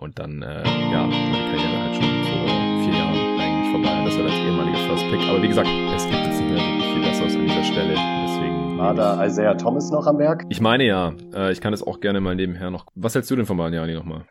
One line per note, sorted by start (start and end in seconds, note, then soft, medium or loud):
0.65 1.33 A#2 medium
0.65 1.34 D3 medium
0.65 1.09 F3 medium
0.65 1.10 A#3 medium
0.65 1.12 D4 medium
0.65 1.13 A#4 medium
1.11 1.35 F3 medium
1.11 1.35 A#3 medium
1.11 1.33 D4 medium
1.11 1.32 A#4 medium
1.33 1.55 F3 soft
1.33 1.56 A#3 soft
1.33 1.57 D4 medium
1.33 1.58 A#4 medium
1.56 2.01 F3 medium
1.56 2.01 A#3 medium
1.56 2.02 D4 medium
1.56 2.03 A#4 medium
2.00 2.45 A#2 medium
2.00 2.46 D3 medium
2.00 2.25 F3 medium
2.00 2.24 A#3 medium
2.00 2.23 D4 medium
2.00 2.22 A#4 medium
2.23 2.47 F3 medium
2.23 2.46 A#3 medium
2.23 2.46 D4 medium
2.23 2.45 A#4 medium
2.46 3.15 G#2 medium
2.46 3.15 D#3 medium
2.46 2.91 G#3 medium
2.46 2.92 C4 medium
2.46 2.92 D#4 medium
2.46 2.94 G#4 medium
2.91 3.17 G#3 medium
2.91 3.15 C4 medium
2.91 3.14 D#4 medium
2.91 3.13 G#4 medium
3.14 3.36 G#3 soft
3.14 3.38 C4 medium
3.14 3.39 D#4 medium
3.14 3.40 G#4 medium
3.37 3.84 G#3 medium
3.37 3.85 C4 medium
3.37 3.85 D#4 medium
3.37 3.85 G#4 medium
3.83 4.28 G#2 medium
3.83 4.28 D#3 medium
3.83 4.08 G#3 medium
3.83 4.07 C4 medium
3.83 4.06 D#4 medium
3.83 4.05 G#4 medium
4.06 4.28 G#3 medium
4.06 4.28 C4 soft
4.06 4.28 D#4 medium
4.06 4.28 G#4 medium
4.28 4.73 F3 medium
4.28 4.74 C4 medium
4.28 4.75 F4 medium
4.28 4.76 G#4 medium
4.74 5.18 F3 medium
4.74 4.99 C4 medium
4.74 4.98 F4 medium
4.74 4.96 G#4 medium
4.97 5.19 C4 soft
4.97 5.20 F4 medium
4.97 5.21 G#4 medium
5.19 5.63 F3 medium
5.19 5.64 C4 medium
5.19 5.66 F4 medium
5.19 5.66 G#4 medium
5.64 6.09 F3 medium
5.64 5.89 C4 medium
5.64 5.88 F4 medium
5.64 5.86 G#4 medium
5.87 6.11 C4 soft
5.87 6.10 F4 medium
5.87 6.09 G#4 medium
6.11 6.79 D#3 medium
6.11 6.55 G3 medium
6.11 6.57 A#3 medium
6.11 6.58 D#4 medium
6.11 6.58 G4 medium
6.56 7.01 G3 medium
6.56 6.81 A#3 medium
6.56 6.80 D#4 medium
6.56 6.78 G4 medium
6.80 7.03 A#3 soft
6.80 7.03 D#4 medium
6.80 7.04 G4 medium
7.02 7.47 G3 medium
7.02 7.48 A#3 medium
7.02 7.49 D#4 medium
7.02 7.50 G4 medium
7.47 7.92 D#3 medium
7.47 7.93 G3 medium
7.47 7.73 A#3 medium
7.47 7.72 D#4 medium
7.47 7.70 G4 medium
7.71 7.94 A#3 soft
7.71 7.93 D#4 medium
7.71 7.92 G4 medium
7.94 12.03 F3 medium
7.94 12.05 C4 medium
7.94 12.06 F4 medium
7.94 12.07 G#4 medium